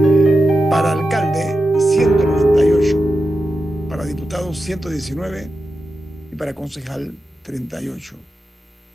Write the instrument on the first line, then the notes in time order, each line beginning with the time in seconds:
harp
Already playing: G#2 D#3 D#4 G4 D#5
0.04 C#5
0.26 D#5
0.49 G5
0.73 C#6
0.98 G5
1.22 D#5
1.48 G4
1.74 D#4
1.98 G#1
2.05 D#2
2.12 G#3
2.19 C4
2.25 D#4
2.33 G#4